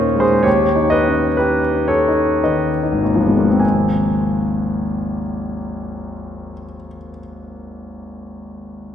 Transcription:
Already playing: D#2 A#2 C#4 D#4 A#4 C5 C#5 D#5 F5 G#5
0.15 G#3
0.20 G#4 C5
0.43 D#2 G4 C#5
0.76 D#4
0.90 B4 D#5
1.08 C#4
1.37 D#4 G4 B4
1.73 C#4
1.88 A4 C#5
2.08 D#4
2.44 D#3 B4 D#5
2.83 D#4
2.92 G#1
3.04 D#2
3.15 F3
3.23 G#3 B3
3.38 A#3
3.50 C4
3.60 G#5

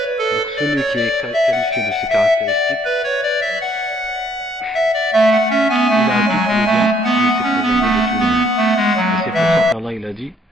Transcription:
0.18 A4
0.57 D5
0.77 C#5
0.96 D5
1.33 E5
1.52 F#5
1.72 G5
1.90 F#5
2.10 E5
2.47 D5
2.85 B4
3.04 C#5
3.23 D5
3.41 E5
3.61 F#5
4.75 E5
4.94 D5
5.13 A3 E5
5.32 F#5
5.50 C#4 E5
5.70 B3 G#5
5.90 A3
6.08 G#3
6.28 F#3
6.48 G#3
6.66 A3
7.05 B3 F#5
7.43 C#4
7.62 B3
7.81 A3
8.19 B3
8.57 A3
8.77 G#3
8.97 F#3
9.34 E3 E5

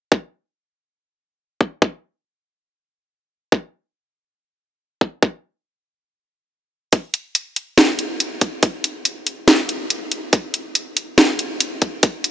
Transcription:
0.12 kick
1.61 kick
1.82 kick
3.52 kick
5.01 kick
5.23 kick
6.93 kick, closed hi-hat
7.14 closed hi-hat
7.35 closed hi-hat
7.56 closed hi-hat
7.78 snare, closed hi-hat
7.99 closed hi-hat
8.20 closed hi-hat
8.41 kick, closed hi-hat
8.63 kick, closed hi-hat
8.84 closed hi-hat
9.05 closed hi-hat
9.27 closed hi-hat
9.48 snare, closed hi-hat
9.69 closed hi-hat
9.90 closed hi-hat
10.12 closed hi-hat
10.33 kick, closed hi-hat
10.54 closed hi-hat
10.75 closed hi-hat
10.97 closed hi-hat
11.18 snare, closed hi-hat
11.39 closed hi-hat
11.60 closed hi-hat
11.82 kick, closed hi-hat
12.03 kick, closed hi-hat
12.24 closed hi-hat

